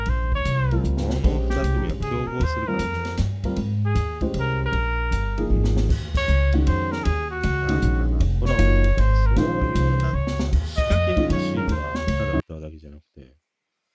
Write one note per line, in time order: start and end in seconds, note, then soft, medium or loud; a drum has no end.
0.00 0.11 A#4 medium
0.06 0.45 A#1 medium
0.06 0.34 C5 medium
0.06 ride soft
0.32 0.83 C#5 medium
0.32 kick medium
0.45 0.83 C2 medium
0.45 hi-hat pedal medium
0.45 ride medium
0.71 1.21 G3 soft
0.71 1.21 C4 soft
0.71 1.22 F4 medium
0.71 1.22 A#4 medium
0.71 ride soft
0.84 1.22 C#2 medium
0.84 hi-hat pedal medium
0.97 snare soft
1.10 snare medium
1.24 1.62 A#1 medium
1.24 2.32 G#3 medium
1.24 2.33 C#4 soft
1.24 2.33 G4 soft
1.24 2.33 C5 medium
1.24 kick medium
1.24 ride medium
1.50 1.86 G4 medium
1.50 snare soft
1.62 1.76 C2 medium
1.62 hi-hat pedal soft
1.62 ride medium
1.76 1.88 A#1 soft
1.88 2.00 G#1 medium
1.88 ride soft
2.00 2.24 C#2 medium
2.00 2.29 G#4 medium
2.00 ride soft
2.26 2.45 A#4 medium
2.26 muted upright bass stroke soft
2.40 2.78 D#2 medium
2.40 2.69 C5 medium
2.40 ride medium
2.68 2.79 G3 medium
2.68 2.79 C4 medium
2.68 2.79 F4 soft
2.68 3.19 A#4 medium
2.68 2.79 A#4 medium
2.79 3.17 F2 medium
2.79 hi-hat pedal medium
2.79 ride medium
2.93 snare soft
3.05 snare soft
3.05 ride soft
3.17 3.56 G2 medium
3.17 snare soft
3.17 hi-hat pedal medium
3.17 ride medium
3.44 3.56 G3 medium
3.44 3.56 C4 medium
3.44 3.57 F4 medium
3.44 3.56 A#4 medium
3.44 kick soft
3.44 ride soft
3.56 3.94 G#2 medium
3.56 ride soft
3.86 4.20 G#4 medium
3.95 4.33 D#2 medium
3.95 hi-hat pedal medium
3.95 ride medium
4.21 4.71 G#3 medium
4.21 4.71 C#4 soft
4.21 4.71 G4 soft
4.21 4.71 C5 medium
4.21 kick soft
4.21 ride soft
4.34 4.72 C2 medium
4.34 ride medium
4.39 4.61 A#4 loud
4.66 5.50 A#4 medium
4.72 5.10 A#1 medium
4.72 ride soft
5.11 5.49 G1 medium
5.11 hi-hat pedal medium
5.11 ride medium
5.38 5.87 F3 soft
5.38 5.87 A#3 soft
5.38 5.87 D#4 soft
5.38 5.87 G#4 medium
5.38 ride soft
5.50 5.88 G#1 medium
5.64 snare medium
5.76 snare medium
5.89 6.27 D#2 medium
5.89 kick medium
5.89 crash medium
6.15 6.52 C#5 loud
6.15 kick medium
6.15 crash medium
6.28 6.66 C#2 medium
6.28 hi-hat pedal medium
6.52 7.03 D#3 medium
6.52 7.03 G#3 medium
6.52 7.03 C#4 medium
6.52 7.03 F#4 medium
6.52 ride soft
6.67 7.05 F2 medium
6.67 6.93 C5 medium
6.67 ride medium
6.92 7.05 A#4 medium
6.92 snare soft
7.04 7.43 D#2 medium
7.04 7.30 G#4 medium
7.04 ride medium
7.31 8.04 F#4 medium
7.43 7.81 C#2 medium
7.43 hi-hat pedal soft
7.43 ride medium
7.68 8.18 D#3 medium
7.68 8.18 G#3 medium
7.68 8.18 C#4 medium
7.68 8.18 F#4 medium
7.68 ride medium
7.82 8.19 A#1 medium
7.82 hi-hat pedal medium
8.20 8.58 F1 medium
8.20 ride medium
8.45 9.01 C#5 loud
8.45 snare soft
8.59 8.97 F#1 medium
8.59 8.82 F3 medium
8.59 8.82 A#3 medium
8.59 8.82 D#4 medium
8.59 8.82 F#4 medium
8.59 hi-hat pedal medium
8.59 ride medium
8.84 ride soft
8.97 9.35 G#1 medium
8.97 9.28 C5 medium
8.97 ride medium
9.26 9.39 A#4 medium
9.36 9.74 A#1 medium
9.36 9.95 D#3 medium
9.36 9.95 G#3 medium
9.36 9.95 C#4 medium
9.36 9.96 F4 medium
9.36 10.16 C5 medium
9.36 snare soft
9.36 ride medium
9.62 kick medium
9.75 10.12 C2 medium
9.75 hi-hat pedal medium
9.75 ride medium
10.00 ride soft
10.13 10.51 C#2 medium
10.13 10.46 C#5 medium
10.27 snare medium
10.39 snare medium
10.53 10.90 D#2 medium
10.53 kick medium
10.53 crash medium
10.77 11.26 D#5 loud
10.77 kick medium
10.77 crash medium
10.91 11.14 F2 medium
10.91 hi-hat pedal medium
11.16 11.66 D#3 medium
11.16 11.66 G#3 medium
11.16 11.66 C#4 medium
11.16 11.66 F4 medium
11.16 muted upright bass stroke soft
11.16 kick medium
11.16 ride soft
11.29 11.67 F#2 medium
11.29 11.54 C#5 medium
11.29 ride medium
11.57 11.68 A#4 medium
11.68 12.05 D#2 medium
11.68 11.73 A#4 medium
11.68 11.97 C5 medium
11.68 ride medium
11.95 12.40 C#5 medium
11.95 snare soft
12.07 12.40 C#2 medium
12.07 ride medium
12.33 12.40 C3 medium
12.33 12.40 C#3 medium
12.33 12.40 F#3 medium
12.33 12.40 D#4 medium